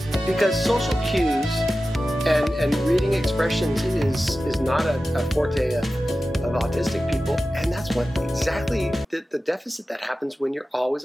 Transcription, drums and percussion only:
0.00 shaker medium
0.12 kick loud
0.12 ride medium
0.12 shaker medium
0.27 shaker medium
0.40 ride medium
0.52 shaker soft
0.65 snare loud
0.65 ride medium
0.65 shaker soft
0.78 shaker soft
0.91 kick medium
0.91 ride medium
1.04 snare soft
1.04 shaker medium
1.17 kick medium
1.17 ride medium
1.17 shaker medium
1.31 shaker soft
1.43 ride medium
1.56 shaker medium
1.68 snare loud
1.68 ride medium
1.68 shaker medium
1.83 shaker soft
1.95 kick loud
1.95 ride medium
2.08 shaker medium
2.20 ride medium
2.20 shaker medium
2.34 shaker medium
2.47 kick medium
2.47 ride medium
2.60 shaker medium
2.72 snare loud
2.72 ride medium
2.72 shaker medium
2.86 shaker soft
2.98 kick medium
2.98 ride medium
3.11 snare soft
3.11 shaker medium
3.24 kick medium
3.24 ride medium
3.24 shaker medium
3.38 shaker soft
3.50 ride medium
3.63 shaker medium
3.76 snare medium
3.76 shaker medium
3.90 shaker soft
4.02 mid tom loud
4.14 floor tom medium
4.14 shaker medium
4.27 kick medium
4.27 closed hi-hat medium
4.40 closed hi-hat soft
4.54 kick medium
4.54 closed hi-hat medium
4.66 closed hi-hat soft
4.79 snare loud
5.05 closed hi-hat medium
5.18 snare soft
5.18 closed hi-hat soft
5.31 kick medium
5.31 closed hi-hat medium
5.57 kick medium
5.57 closed hi-hat medium
5.70 closed hi-hat medium
5.83 snare medium
6.08 closed hi-hat medium
6.22 closed hi-hat soft
6.35 kick medium
6.35 closed hi-hat medium
6.61 kick medium
6.61 closed hi-hat medium
6.73 closed hi-hat soft
6.86 snare loud
7.13 kick medium
7.13 closed hi-hat medium
7.25 snare soft
7.25 closed hi-hat soft
7.38 kick medium
7.38 closed hi-hat medium
7.64 kick medium
7.64 closed hi-hat medium
7.78 closed hi-hat soft
7.90 snare medium
8.16 kick medium
8.16 closed hi-hat medium
8.29 closed hi-hat soft
8.42 kick loud
8.42 closed hi-hat medium
8.68 kick medium
8.68 closed hi-hat medium
8.80 closed hi-hat soft
8.93 snare loud

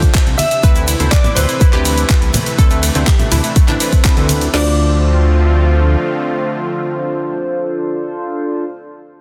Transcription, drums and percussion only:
0.02 kick medium
0.02 closed hi-hat medium
0.02 shaker soft
0.15 kick loud
0.15 clap loud
0.15 closed hi-hat medium
0.15 shaker soft
0.27 closed hi-hat soft
0.39 open hi-hat loud
0.39 ride medium
0.39 high conga medium
0.39 shaker medium
0.51 closed hi-hat medium
0.51 shaker soft
0.63 kick loud
0.63 closed hi-hat medium
0.63 shaker medium
0.76 closed hi-hat soft
0.76 shaker soft
0.88 open hi-hat loud
0.88 ride medium
0.88 shaker loud
1.00 closed hi-hat medium
1.00 high conga medium
1.00 shaker soft
1.12 kick loud
1.12 clap loud
1.12 closed hi-hat medium
1.12 shaker medium
1.24 closed hi-hat soft
1.24 low conga medium
1.24 shaker soft
1.36 open hi-hat loud
1.36 ride medium
1.36 low conga medium
1.36 shaker medium
1.49 closed hi-hat medium
1.49 shaker soft
1.61 kick loud
1.61 closed hi-hat medium
1.61 shaker medium
1.73 clap soft
1.73 closed hi-hat soft
1.73 high conga medium
1.85 open hi-hat loud
1.85 ride medium
1.85 shaker medium
1.98 closed hi-hat medium
1.98 shaker soft
2.10 kick loud
2.10 clap loud
2.10 closed hi-hat medium
2.10 shaker medium
2.22 closed hi-hat soft
2.34 open hi-hat loud
2.34 ride medium
2.34 high conga medium
2.34 low conga medium
2.34 shaker medium
2.46 closed hi-hat medium
2.46 shaker soft
2.58 kick loud
2.58 closed hi-hat medium
2.58 shaker medium
2.70 closed hi-hat soft
2.70 shaker soft
2.83 open hi-hat loud
2.83 ride medium
2.83 shaker medium
2.95 closed hi-hat medium
2.95 high conga medium
2.95 shaker soft
3.07 kick loud
3.07 clap loud
3.07 closed hi-hat medium
3.07 shaker medium
3.19 closed hi-hat soft
3.19 low conga medium
3.19 shaker soft
3.31 open hi-hat loud
3.31 ride medium
3.31 low conga medium
3.31 shaker medium
3.44 closed hi-hat medium
3.44 shaker soft
3.56 kick loud
3.56 closed hi-hat medium
3.56 shaker medium
3.68 clap soft
3.68 closed hi-hat soft
3.68 high conga medium
3.68 shaker soft
3.80 open hi-hat loud
3.80 ride medium
3.80 shaker medium
3.93 kick medium
3.93 closed hi-hat medium
3.93 shaker soft
4.05 kick loud
4.05 clap loud
4.05 closed hi-hat medium
4.05 shaker medium
4.17 closed hi-hat soft
4.29 open hi-hat loud
4.29 ride medium
4.29 high conga loud
4.29 shaker medium
4.41 closed hi-hat medium
4.41 shaker soft
4.54 snare loud
4.54 crash medium

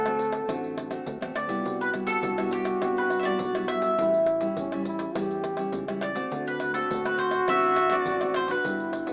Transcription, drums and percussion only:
0.06 pandeiro soft
0.06 tamborim medium
0.06 shaker soft
0.19 pandeiro medium
0.19 shaker medium
0.32 pandeiro medium
0.32 tamborim medium
0.32 shaker medium
0.49 pandeiro medium
0.49 tamborim medium
0.49 shaker medium
0.49 surdo medium
0.64 pandeiro soft
0.64 shaker soft
0.78 pandeiro medium
0.78 tamborim medium
0.91 pandeiro medium
0.91 tamborim medium
0.91 shaker medium
1.06 pandeiro medium
1.06 shaker medium
1.06 surdo loud
1.22 pandeiro soft
1.22 tamborim medium
1.22 shaker soft
1.35 pandeiro medium
1.35 tamborim medium
1.35 shaker medium
1.49 pandeiro medium
1.49 shaker medium
1.65 pandeiro medium
1.65 shaker medium
1.65 surdo medium
1.81 pandeiro soft
1.81 shaker soft
1.94 pandeiro medium
1.94 tamborim medium
1.94 surdo medium
2.07 pandeiro medium
2.07 shaker medium
2.23 pandeiro medium
2.23 shaker medium
2.23 surdo loud
2.38 pandeiro soft
2.38 tamborim medium
2.38 shaker soft
2.51 pandeiro medium
2.65 pandeiro medium
2.65 tamborim medium
2.65 shaker medium
2.82 pandeiro medium
2.82 tamborim medium
2.82 shaker medium
2.82 surdo medium
2.97 pandeiro soft
2.97 shaker soft
3.10 pandeiro medium
3.10 tamborim medium
3.23 pandeiro medium
3.23 tamborim medium
3.23 shaker medium
3.39 pandeiro medium
3.39 shaker medium
3.39 surdo loud
3.55 pandeiro soft
3.55 tamborim medium
3.55 shaker soft
3.68 pandeiro medium
3.68 tamborim medium
3.82 pandeiro medium
3.82 shaker medium
3.99 pandeiro medium
3.99 shaker medium
3.99 surdo medium
4.14 pandeiro soft
4.14 shaker soft
4.26 pandeiro medium
4.26 tamborim medium
4.26 shaker medium
4.41 pandeiro medium
4.41 shaker medium
4.57 pandeiro medium
4.57 shaker medium
4.57 surdo loud
4.72 pandeiro soft
4.72 tamborim medium
4.72 shaker soft
4.85 pandeiro medium
4.85 shaker medium
4.99 pandeiro medium
4.99 tamborim medium
4.99 shaker medium
5.15 pandeiro medium
5.15 tamborim medium
5.15 shaker medium
5.15 surdo medium
5.31 pandeiro soft
5.31 shaker soft
5.44 pandeiro medium
5.44 tamborim medium
5.57 pandeiro medium
5.57 tamborim medium
5.57 shaker medium
5.72 pandeiro medium
5.72 shaker medium
5.72 surdo loud
5.88 pandeiro soft
5.88 tamborim medium
5.88 shaker soft
6.01 pandeiro medium
6.01 tamborim medium
6.15 pandeiro medium
6.15 shaker medium
6.32 pandeiro medium
6.32 shaker medium
6.32 surdo medium
6.47 pandeiro soft
6.47 shaker soft
6.60 pandeiro medium
6.60 tamborim medium
6.60 shaker medium
6.60 surdo medium
6.74 pandeiro medium
6.74 shaker medium
6.91 pandeiro medium
6.91 shaker medium
6.91 surdo loud
7.05 pandeiro soft
7.05 tamborim medium
7.05 shaker soft
7.18 pandeiro medium
7.31 pandeiro medium
7.31 tamborim medium
7.31 shaker medium
7.48 pandeiro medium
7.48 tamborim medium
7.48 shaker medium
7.48 surdo medium
7.63 pandeiro soft
7.63 shaker soft
7.76 pandeiro medium
7.76 tamborim medium
7.76 shaker medium
7.90 pandeiro medium
7.90 tamborim medium
7.90 shaker medium
8.06 pandeiro medium
8.06 shaker medium
8.06 surdo loud
8.21 pandeiro soft
8.21 tamborim medium
8.21 shaker soft
8.34 pandeiro medium
8.34 tamborim medium
8.48 pandeiro medium
8.48 shaker medium
8.65 pandeiro medium
8.65 shaker medium
8.65 surdo medium
8.80 pandeiro soft
8.80 shaker soft
8.93 pandeiro medium
8.93 tamborim medium
9.07 pandeiro medium
9.07 shaker medium

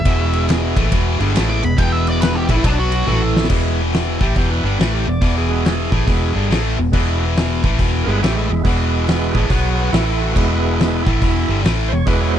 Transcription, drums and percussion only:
0.05 kick loud
0.05 ride medium
0.33 ride medium
0.49 snare loud
0.49 ride medium
0.76 kick loud
0.76 ride medium
0.92 kick loud
0.92 ride medium
1.20 ride medium
1.35 snare loud
1.35 ride loud
1.63 ride medium
1.78 kick loud
1.78 ride medium
2.07 ride medium
2.22 snare loud
2.22 ride loud
2.49 kick loud
2.49 ride medium
2.64 kick loud
2.64 ride loud
2.92 ride medium
3.07 high tom medium
3.36 snare medium
3.44 snare medium
3.50 kick loud
3.50 crash loud
3.93 snare loud
3.93 open hi-hat medium
4.21 kick loud
4.36 kick loud
4.36 open hi-hat medium
4.79 snare loud
4.79 open hi-hat medium
5.22 kick loud
5.22 open hi-hat medium
5.65 snare loud
5.65 open hi-hat medium
5.92 kick loud
6.08 kick loud
6.08 open hi-hat medium
6.51 snare loud
6.51 open hi-hat medium
6.93 kick loud
6.93 crash medium
7.36 snare loud
7.36 open hi-hat medium
7.64 kick loud
7.79 kick loud
7.79 open hi-hat medium
8.23 snare loud
8.23 open hi-hat medium
8.65 kick loud
8.65 open hi-hat medium
9.07 snare loud
9.07 open hi-hat medium
9.35 kick loud
9.50 kick loud
9.50 open hi-hat medium
9.93 snare loud
9.93 open hi-hat medium
10.36 kick loud
10.36 crash medium
10.79 snare loud
10.79 open hi-hat medium
11.07 kick loud
11.22 kick loud
11.22 open hi-hat medium
11.64 snare loud
11.64 open hi-hat medium
12.07 kick loud
12.07 open hi-hat medium

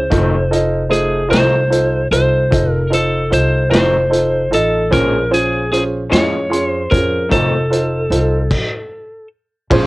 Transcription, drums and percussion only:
0.12 kick loud
0.12 closed hi-hat medium
0.53 closed hi-hat medium
0.93 closed hi-hat soft
1.33 snare loud
1.33 closed hi-hat medium
1.72 closed hi-hat medium
2.13 closed hi-hat medium
2.52 kick loud
2.52 closed hi-hat medium
2.93 closed hi-hat medium
3.33 closed hi-hat medium
3.73 snare loud
3.73 closed hi-hat medium
4.13 closed hi-hat medium
4.53 closed hi-hat soft
4.92 kick medium
4.92 closed hi-hat medium
5.33 closed hi-hat medium
5.73 closed hi-hat medium
6.13 snare loud
6.13 closed hi-hat medium
6.53 closed hi-hat soft
6.92 kick medium
6.92 closed hi-hat medium
7.32 kick loud
7.32 closed hi-hat medium
7.73 closed hi-hat soft
8.12 closed hi-hat medium
8.51 kick medium
8.51 crash medium
9.71 kick loud
9.71 ride medium

